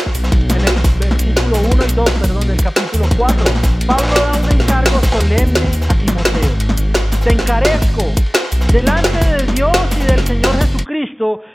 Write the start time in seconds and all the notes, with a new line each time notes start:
0.06 kick, snare
0.15 B1, open hi-hat, ride, shaker
0.24 snare, shaker
0.32 B1, kick, closed hi-hat, ride
0.41 ride
0.49 snare, closed hi-hat, ride, shaker
0.58 snare
0.67 snare, closed hi-hat, ride
0.76 snare
0.84 kick, snare, open hi-hat, ride, shaker
1.02 closed hi-hat, ride
1.11 snare
1.19 B1, closed hi-hat, ride, shaker
1.36 snare, closed hi-hat, ride
1.54 snare, open hi-hat, ride, shaker
1.63 snare, shaker
1.71 B1, kick, closed hi-hat, ride
1.81 snare
1.89 closed hi-hat, ride, shaker
2.06 snare, closed hi-hat, open hi-hat
2.16 snare, ride
2.24 B1, kick, open hi-hat, ride, shaker
2.41 closed hi-hat, ride
2.59 kick, closed hi-hat, ride, shaker
2.67 ride
2.76 snare, closed hi-hat, ride
2.86 snare
2.94 D#2, open hi-hat, ride, shaker
3.03 snare, shaker
3.11 A#1, kick, closed hi-hat, ride
3.20 ride
3.29 snare, closed hi-hat, ride, shaker
3.37 snare
3.46 snare, closed hi-hat, ride
3.55 snare
3.63 kick, snare, open hi-hat, ride, shaker
3.81 closed hi-hat, ride
3.90 snare
3.98 A#1, snare, closed hi-hat, ride, shaker
4.03 snare, ride
4.08 snare, ride
4.11 snare, ride
4.16 snare, closed hi-hat, ride
4.33 snare, open hi-hat, ride, shaker
4.43 snare, shaker
4.51 A#1, kick, closed hi-hat, ride
4.60 snare
4.68 snare, closed hi-hat, ride, shaker
4.85 snare, closed hi-hat, open hi-hat
4.94 snare, ride
5.03 A#1, kick, snare, open hi-hat, ride, shaker
5.12 snare, ride
5.20 D#2, closed hi-hat, ride
5.38 kick, closed hi-hat, shaker
5.47 shaker
5.55 snare, closed hi-hat, ride
5.64 kick, snare
5.73 open hi-hat, ride, shaker
5.81 snare, shaker
5.90 G#1, kick, closed hi-hat, ride
6.00 ride
6.07 snare, closed hi-hat, ride, shaker
6.17 snare
6.25 snare, closed hi-hat, ride
6.34 snare
6.43 kick, snare, open hi-hat, ride, shaker
6.60 closed hi-hat, ride
6.69 snare
6.78 G#1, closed hi-hat, ride, shaker
6.94 snare, closed hi-hat, ride
7.12 snare, open hi-hat, ride, shaker
7.21 snare, shaker
7.30 G#1, kick, closed hi-hat, ride
7.39 snare
7.47 closed hi-hat, ride, shaker
7.65 snare, closed hi-hat, open hi-hat
7.73 snare, ride
7.82 G#1, kick, open hi-hat, ride, shaker
7.99 closed hi-hat, ride
8.17 kick, closed hi-hat, ride, shaker
8.26 ride
8.34 snare, closed hi-hat, ride
8.43 snare
8.52 B1, open hi-hat, ride, shaker
8.61 snare, shaker
8.69 F#1, kick, closed hi-hat, ride
8.79 ride
8.87 snare, closed hi-hat, ride, shaker
8.96 snare
9.04 snare, closed hi-hat, ride
9.13 snare
9.21 kick, snare, open hi-hat, ride, shaker
9.39 closed hi-hat, ride
9.48 snare
9.57 F#1, closed hi-hat, ride, shaker
9.74 snare, closed hi-hat, ride
9.91 snare, open hi-hat, ride, shaker
10.00 snare, shaker
10.08 F#1, kick, closed hi-hat, ride
10.17 snare
10.26 closed hi-hat, ride, shaker
10.43 snare, closed hi-hat, open hi-hat
10.52 snare, ride
10.61 F#1, kick, open hi-hat, ride, shaker
10.79 closed hi-hat, ride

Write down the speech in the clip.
en el versículo 1 y 2, perdón, del capítulo 4. Pablo da un encargo solemne a Timoteo. Te encarezco delante de Dios y del Señor Jesucristo,